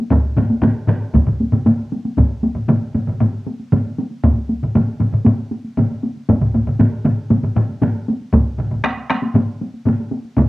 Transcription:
0.10 taiko medium
0.10 taiko low-mid loud
0.10 taiko mid loud
0.10 taiko high medium
0.36 taiko low-mid loud
0.36 taiko mid loud
0.36 taiko high medium
0.50 taiko high medium
0.62 taiko low-mid loud
0.62 taiko mid loud
0.62 taiko high medium
0.87 taiko low-mid loud
0.87 taiko mid loud
0.87 taiko high soft
1.14 taiko medium
1.14 taiko low-mid medium
1.14 taiko mid medium
1.14 taiko high medium
1.27 taiko low-mid medium
1.27 taiko mid medium
1.41 taiko high soft
1.52 taiko low-mid medium
1.52 taiko mid medium
1.52 taiko high medium
1.66 taiko low-mid medium
1.66 taiko mid medium
1.66 taiko high medium
1.92 taiko high medium
2.05 taiko high soft
2.17 taiko medium
2.17 taiko low-mid medium
2.17 taiko mid medium
2.17 taiko high medium
2.30 taiko high soft
2.44 taiko high medium
2.55 taiko low-mid medium
2.55 taiko mid medium
2.55 taiko high soft
2.68 taiko low-mid medium
2.68 taiko mid loud
2.68 taiko high medium
2.82 taiko high soft
2.95 taiko low-mid medium
2.95 taiko mid medium
2.95 taiko high soft
3.08 taiko low-mid medium
3.08 taiko mid medium
3.21 taiko low-mid medium
3.21 taiko mid medium
3.21 taiko high medium
3.33 taiko high soft
3.46 taiko high medium
3.59 taiko high soft
3.72 taiko low-mid medium
3.72 taiko mid medium
3.72 taiko high medium
3.86 taiko high soft
3.98 taiko high medium
4.11 taiko high soft
4.24 taiko medium
4.24 taiko low-mid medium
4.24 taiko mid medium
4.24 taiko high medium
4.37 taiko high soft
4.49 taiko high soft
4.62 taiko low-mid medium
4.62 taiko mid medium
4.62 taiko high soft
4.75 taiko low-mid loud
4.75 taiko mid medium
4.75 taiko high medium
4.87 taiko high soft
5.00 taiko low-mid medium
5.00 taiko mid medium
5.00 taiko high soft
5.14 taiko low-mid medium
5.14 taiko mid medium
5.25 taiko low-mid loud
5.25 taiko mid medium
5.25 taiko high medium
5.38 taiko high soft
5.51 taiko high medium
5.65 taiko high soft
5.78 taiko low-mid medium
5.78 taiko mid medium
5.78 taiko high medium
5.91 taiko high soft
6.03 taiko high medium
6.17 taiko high soft
6.29 taiko medium
6.29 taiko low-mid medium
6.29 taiko mid medium
6.29 taiko high medium
6.42 taiko low-mid medium
6.42 taiko mid medium
6.42 taiko high soft
6.55 taiko low-mid medium
6.55 taiko mid medium
6.55 taiko high medium
6.67 taiko low-mid medium
6.67 taiko mid medium
6.67 taiko high soft
6.79 taiko low-mid loud
6.79 taiko mid loud
6.79 taiko high medium
6.92 taiko high soft
7.05 taiko low-mid loud
7.05 taiko mid medium
7.05 taiko high medium
7.30 taiko low-mid medium
7.30 taiko mid medium
7.30 taiko high medium
7.43 taiko low-mid medium
7.43 taiko mid medium
7.43 taiko high soft
7.56 taiko low-mid loud
7.56 taiko mid medium
7.56 taiko high soft
7.69 taiko high soft
7.82 taiko low-mid medium
7.82 taiko mid loud
7.82 taiko high medium
7.95 taiko high soft
8.08 taiko high medium
8.21 taiko high soft
8.33 taiko loud
8.33 taiko low-mid medium
8.33 taiko mid medium
8.33 taiko high medium
8.58 taiko low-mid medium
8.58 taiko mid medium
8.71 taiko low-mid medium
8.71 taiko mid medium
8.71 taiko high soft
8.84 taiko rim medium
8.84 taiko high medium
8.97 taiko high soft
9.10 taiko rim medium
9.10 taiko high medium
9.22 taiko high soft
9.34 taiko low-mid medium
9.34 taiko mid medium
9.34 taiko high medium
9.61 taiko high soft
9.74 taiko high soft
9.85 taiko low-mid medium
9.85 taiko mid medium
9.85 taiko high medium
10.00 taiko high soft
10.11 taiko high medium
10.25 taiko high soft
10.37 taiko loud
10.37 taiko low-mid medium
10.37 taiko mid medium
10.37 taiko high medium

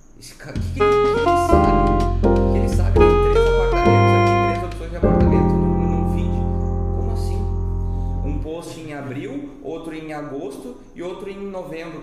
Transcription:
0.55 1.47 F1 medium
0.55 ride soft
0.80 1.16 G#4 medium
0.92 hi-hat pedal medium
0.92 ride medium
1.04 snare soft
1.14 1.26 A#4 medium
1.14 snare soft
1.26 1.48 F4 medium
1.26 hi-hat pedal soft
1.26 ride soft
1.49 1.63 D#2 medium
1.49 1.97 D#3 medium
1.49 1.98 G#3 medium
1.49 1.98 D4 soft
1.49 2.18 F4 medium
1.53 1.98 G4 medium
1.64 2.68 F1 medium
1.64 ride soft
1.87 ride soft
2.00 hi-hat pedal medium
2.00 ride medium
2.23 2.70 G3 medium
2.23 2.70 C4 medium
2.23 2.70 F4 medium
2.23 2.70 A#4 medium
2.23 ride soft
2.36 ride soft
2.72 3.81 F1 medium
2.72 ride soft
2.95 3.07 F3 medium
2.95 3.07 A#3 medium
2.95 3.08 D#4 soft
2.95 3.08 G#4 medium
2.95 kick medium
2.95 ride medium
3.00 3.32 G#4 medium
3.09 hi-hat pedal medium
3.33 3.75 A#4 medium
3.33 ride soft
3.46 hi-hat pedal soft
3.46 ride soft
3.72 4.73 F4 medium
3.72 ride soft
3.85 4.99 G#1 medium
3.85 4.49 G3 soft
3.85 4.50 C4 soft
3.85 4.50 F4 soft
3.85 4.50 A#4 medium
3.85 ride soft
4.27 hi-hat pedal medium
4.27 ride medium
4.55 ride soft
4.71 ride soft
5.02 5.20 G1 medium
5.02 5.19 G#3 medium
5.02 5.19 D4 medium
5.02 5.19 G4 medium
5.02 5.20 C5 medium
5.09 8.31 F2 medium
5.15 8.37 F3 soft
5.20 8.39 F1 medium
5.20 8.43 G#3 soft
5.20 kick medium
5.20 floor tom medium
5.27 8.49 D#4 soft
5.33 8.55 G4 medium

